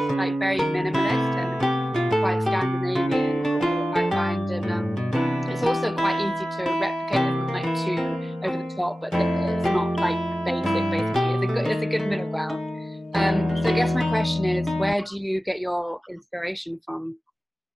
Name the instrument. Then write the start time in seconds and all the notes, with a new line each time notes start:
hollow-body jazz guitar
Already playing: B4
0.09 C#3
0.58 D#3 A#4
0.94 C#3 E4
1.10 C3 A3 B3
1.60 C3 G4
1.94 B2 F4
2.11 A2 A4
2.46 G4
2.61 C3
2.95 C#3 F4
3.11 D3 C4
3.45 D4
3.61 E3 F4
3.95 F3 A4
4.11 G2 G4
4.63 A2
4.97 B2
5.13 C3 E3 B3 D4 E4
5.48 B3
5.63 E3 G4
5.98 E4
6.66 E4
7.13 C3 E3 A#3 C4 G4
7.48 A#3
7.63 E3 E4
7.97 A#3 C4
8.48 C4
9.12 F2 F3 A3 C4 E4
9.48 A3
9.64 F3 G4
9.98 E4
10.48 C4
10.64 G2 E4
10.98 A2
11.14 B2 G4
11.49 A3
11.65 D#3 D#4
12.00 A3
12.50 D#4
13.15 E2 E3 G#3 D#4 F#4
13.49 G#3
13.64 E3 F#4
14.01 D#4
14.67 D#4